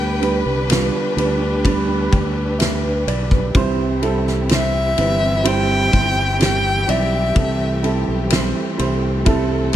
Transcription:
Already playing: fingered electric bass D2, upright piano D3 G3 B3 D4 B4, string section D3 D4 G4 B4, violin G5
0.20 upright piano G3 B3 D4 B4, ride
0.46 fingered electric bass C2
0.69 upright piano G3 B3 D4 F4, snare, ride
1.17 fingered electric bass D2, upright piano G3 B3 D4 B4, ride
1.65 upright piano G3 B3 D4 B4, kick, ride
2.12 fingered electric bass D2, upright piano G5, kick, ride
2.59 upright piano E5, snare, ride
2.83 upright piano G4 B4
3.07 fingered electric bass B1, upright piano B4 D5, ride
3.31 upright piano G4 B4, kick
3.54 fingered electric bass C2, upright piano C3 G3 C4 E4 C5, string section E3 C4 E4 G4, kick, ride
4.01 upright piano G3 C4 E4 A4, ride
4.27 snare
4.49 upright piano G3 C4 E4 C5, snare, ride
4.55 violin E5
4.96 fingered electric bass G1, upright piano G3 C4 E4 B4, ride
5.44 upright piano G3 C4 E4 C5, violin G5, ride
5.91 fingered electric bass G1, upright piano G3 C4 E4 C5, kick, ride
6.38 upright piano G3 C4 E4 G4, snare, ride
6.43 violin G5
6.87 fingered electric bass B1, upright piano G3 C4 E4 D5, violin E5, ride
7.34 fingered electric bass C2, upright piano E3 G3 C4 E4 A4, string section A3 C4, kick, ride
7.82 upright piano G3 C4 E4 A4, ride
8.08 fingered electric bass B1
8.30 upright piano G3 C4 E4 C5, snare, ride
8.77 fingered electric bass C2, upright piano G3 C4 E4 C5, ride
9.25 upright piano G3 C4 E4 A4, string section A4, kick, ride

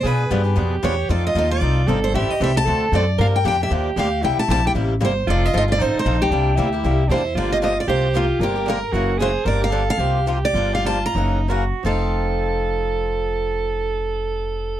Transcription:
0.03 upright bass B2, steel-string acoustic guitar B2 F3 B3 D4 G#4 B4, soprano saxophone G#4
0.30 upright bass G2, steel-string acoustic guitar B2 F3 B3 D4 G#4 B4, soprano saxophone G4
0.44 steel-string acoustic guitar B3 D4 G#4 B4
0.55 upright bass F2, steel-string acoustic guitar B2 F3 B3 D4 G#4 B4
0.83 upright bass E2, steel-string acoustic guitar B2 F3 B3 D4 G#4 B4 C#5
1.09 upright bass F2, steel-string acoustic guitar F3 C4 D#4 A4 D5, soprano saxophone F4
1.27 steel-string acoustic guitar D#5
1.35 upright bass D#2, steel-string acoustic guitar F3 C4 D#4 A4 D#5
1.50 steel-string acoustic guitar C4 D#4 A4 D5
1.61 upright bass C2, steel-string acoustic guitar F3 C4 D#4 A4
1.87 upright bass G1, steel-string acoustic guitar F3 C4 D#4 A4, soprano saxophone A4
2.04 steel-string acoustic guitar C5
2.14 upright bass A1, steel-string acoustic guitar E3 G3 C4 E4 A4 E5, soprano saxophone G4
2.29 steel-string acoustic guitar D#5, muted upright bass stroke
2.40 upright bass C2, steel-string acoustic guitar E3 G3 C4 E4 A4 E5
2.56 steel-string acoustic guitar C4 E4 A4 A5
2.65 upright bass D2, steel-string acoustic guitar D3 A3 C4 F#4 A4, soprano saxophone A4
2.92 upright bass F#2, steel-string acoustic guitar D3 A3 C4 F#4 A4 D5
3.18 upright bass G2, steel-string acoustic guitar D3 F3 A#3 D4 G4 F5, soprano saxophone A#4
3.36 steel-string acoustic guitar G5
3.45 upright bass F2, steel-string acoustic guitar D3 F3 A#3 D4 G4 G5, soprano saxophone G4
3.61 steel-string acoustic guitar A#3 D4 G4 E5
3.71 upright bass D#2, steel-string acoustic guitar D3 F3 A#3 D4 G4
3.96 upright bass D2, steel-string acoustic guitar D3 F3 A#3 D4 G4 F5
4.22 upright bass C2, steel-string acoustic guitar C3 G3 A#3 E4 G4 G5, soprano saxophone E4
4.37 steel-string acoustic guitar A5, muted upright bass stroke
4.48 upright bass A#1, steel-string acoustic guitar C3 G3 A#3 E4 G4 A5
4.65 steel-string acoustic guitar A#3 E4 G4 G5
4.75 upright bass A1, steel-string acoustic guitar C3 G3 A#3 E4 G4
5.00 upright bass G1, steel-string acoustic guitar C3 G3 A#3 E4 G4
5.05 steel-string acoustic guitar C5
5.27 upright bass F1, steel-string acoustic guitar F3 C4 D#4 A4 D5, soprano saxophone F4
5.46 steel-string acoustic guitar D#5
5.54 upright bass G1, steel-string acoustic guitar F3 C4 D#4 A4 D#5
5.68 steel-string acoustic guitar C4 D#4 A4 D5
5.79 upright bass A1, steel-string acoustic guitar F3 C4 D#4 A4 C5, soprano saxophone D#4
5.95 muted upright bass stroke
5.99 steel-string acoustic guitar C5
6.05 upright bass A#1, steel-string acoustic guitar F3 C4 D#4 A4
6.22 steel-string acoustic guitar G4
6.31 upright bass C2, steel-string acoustic guitar C3 G3 A#3 E4 G4, soprano saxophone D4
6.56 upright bass D2, steel-string acoustic guitar C3 G3 A#3 E4 G4, soprano saxophone E4
6.72 steel-string acoustic guitar A#3 E4 G4
6.84 upright bass C2, steel-string acoustic guitar C3 G3 A#3 E4 G4
7.08 upright bass E2, steel-string acoustic guitar C3 G3 E4 G4 C5, soprano saxophone D4
7.12 steel-string acoustic guitar A#3
7.25 soprano saxophone E4
7.35 upright bass G1, steel-string acoustic guitar D3 F3 A#3 D4 G4 D5, soprano saxophone F4
7.51 steel-string acoustic guitar A#3 D4 G4 D#5
7.62 steel-string acoustic guitar D3 F3 A#3 D4 G4 D#5
7.80 steel-string acoustic guitar D5
7.87 upright bass C2, steel-string acoustic guitar C3 F3 A#3 F4 G4 C5, soprano saxophone G4
8.15 steel-string acoustic guitar C3 F3 A#3 F4 G4
8.39 upright bass G1, steel-string acoustic guitar D3 F3 A#3 D4 G4, soprano saxophone A#4
8.56 steel-string acoustic guitar A#3 D4 G4
8.68 steel-string acoustic guitar D3 F3 A#3 D4 G4 A#4
8.92 upright bass F#1, steel-string acoustic guitar C#3 E3 F#3 A#3 C#4 E4 F#4 A#4, soprano saxophone F#4
9.18 steel-string acoustic guitar C#3 E3 F#3 A#3 C#4 E4 F#4 A#4 C5, soprano saxophone G#4
9.45 upright bass G1, steel-string acoustic guitar D3 F3 A#3 D4 G4 D5, soprano saxophone A#4
9.61 steel-string acoustic guitar A#3 D4 G4 F5
9.71 steel-string acoustic guitar D3 F3 A#3 D4 G4, soprano saxophone A4
9.90 steel-string acoustic guitar F5
9.98 upright bass C2, steel-string acoustic guitar C3 F3 A#3 F4 G4, soprano saxophone G4
10.27 steel-string acoustic guitar C3 F3 A#3 F4 G4
10.45 steel-string acoustic guitar D5
10.53 upright bass G1, steel-string acoustic guitar D3 F3 A#3 D4 G4, soprano saxophone F4
10.73 steel-string acoustic guitar A#3 D4 G4 F5
10.86 steel-string acoustic guitar D3 F3 A#3 D4 G4 A5
11.06 steel-string acoustic guitar A#5
11.15 upright bass F#1, steel-string acoustic guitar C#3 E3 F#3 A#3 C#4 E4 F#4 A#4, soprano saxophone D#4
11.48 steel-string acoustic guitar C#3 E3 F#3 A#3 C#4 E4 F#4 A#4, soprano saxophone F#4
11.84 upright bass F1, steel-string acoustic guitar F3 C4 D#4 A4 F5, soprano saxophone A4

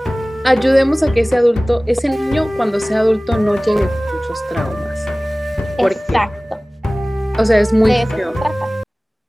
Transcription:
0.06 upright bass D2, ney A4, celesta A5, darbuka dum, frame drum
0.56 ney G4, celesta G5, darbuka tek, frame drum
0.82 darbuka ka
1.07 upright bass D2, darbuka dum, frame drum
1.31 darbuka tek, frame drum
1.56 upright bass D2, darbuka dum, frame drum
2.06 celesta G5, darbuka ka
2.12 ney G4
2.31 upright bass D2, frame drum, darbuka dum
2.82 darbuka tek, frame drum
3.31 upright bass D2, ney D5, celesta D6, frame drum, darbuka dum
3.41 ney D#5
3.47 ney D5, celesta D6
3.57 darbuka tek, frame drum
3.68 celesta C6
3.73 ney C5
3.81 upright bass D2, darbuka dum, frame drum
4.07 ney B4, celesta B5
4.32 ney C5, celesta C6, darbuka ka
4.56 upright bass D2, ney D5, celesta D6, darbuka dum, frame drum
4.66 ney C5
4.72 ney D5, celesta D6
5.07 darbuka tek, frame drum
5.34 darbuka ka
5.57 upright bass D2, darbuka dum, frame drum
5.83 darbuka tek, frame drum
6.09 upright bass D2, darbuka dum, frame drum
6.35 darbuka ka
6.83 upright bass C2, ney G4, celesta G5, darbuka dum, frame drum
6.91 celesta F5
6.97 celesta G5
7.10 darbuka ka
7.34 celesta A5, darbuka tek, frame drum
7.38 ney A4
7.84 upright bass C2, ney B4, celesta B5, darbuka dum, frame drum
8.10 darbuka tek, frame drum
8.35 upright bass G2, ney C5, celesta C6, frame drum, darbuka dum
8.60 celesta C6, darbuka ka

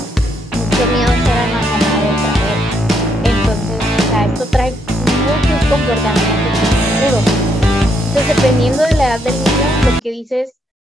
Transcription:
0.17 kick, open hi-hat
0.53 fingered electric bass A1, distorted electric guitar A2, open hi-hat
0.71 fingered electric bass G1, distorted electric guitar G2 G3, snare, open hi-hat
1.07 fingered electric bass E2, distorted electric guitar E3 E4, kick, open hi-hat
1.25 fingered electric bass A1, distorted electric guitar A2 A3, kick, open hi-hat
1.61 fingered electric bass D2, distorted electric guitar D3 D4, open hi-hat
1.81 snare, open hi-hat
2.18 open hi-hat
2.34 fingered electric bass A1, distorted electric guitar A2 A3, kick, open hi-hat
2.71 fingered electric bass A1, distorted electric guitar A2, open hi-hat
2.89 fingered electric bass A1, distorted electric guitar A2, snare, open hi-hat
3.25 fingered electric bass G2, distorted electric guitar G3 G4, kick, open hi-hat
3.44 fingered electric bass A1, distorted electric guitar A2, kick, open hi-hat
3.80 fingered electric bass A1, distorted electric guitar A2 A3, open hi-hat
3.98 fingered electric bass A1, distorted electric guitar A2, snare, open hi-hat
4.36 open hi-hat
4.53 kick, open hi-hat
4.88 fingered electric bass A1, distorted electric guitar A2, open hi-hat
5.07 fingered electric bass G1, distorted electric guitar G2 G3, snare, open hi-hat
5.26 snare
5.43 fingered electric bass E2, distorted electric guitar E3 E4, kick, open hi-hat
5.61 fingered electric bass D2, distorted electric guitar D3 D4, kick, open hi-hat
5.97 open hi-hat
6.16 fingered electric bass A1, distorted electric guitar A2 A3, snare, open hi-hat
6.54 snare
6.63 snare
6.71 fingered electric bass A1, distorted electric guitar A2 A3, kick, crash
7.07 fingered electric bass A1, distorted electric guitar A2, open hi-hat
7.26 fingered electric bass A1, distorted electric guitar A2, snare, open hi-hat
7.63 fingered electric bass G2, distorted electric guitar G3 G4, kick, open hi-hat
7.81 fingered electric bass A1, distorted electric guitar A2, kick, open hi-hat
8.17 fingered electric bass A1, distorted electric guitar A2 A3, open hi-hat
8.35 fingered electric bass A1, distorted electric guitar A2, snare
8.73 open hi-hat
8.91 kick, open hi-hat
9.28 fingered electric bass A1, distorted electric guitar A2, open hi-hat
9.46 fingered electric bass G1, distorted electric guitar G2 G3, snare, open hi-hat
9.82 fingered electric bass E2, distorted electric guitar E3 E4, kick, open hi-hat

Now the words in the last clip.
mucho miedo a ser abandonado otra vez. Entonces, o sea, esto trae muchos comportamientos inseguros. Entonces, dependiendo de la edad del niño, lo que dices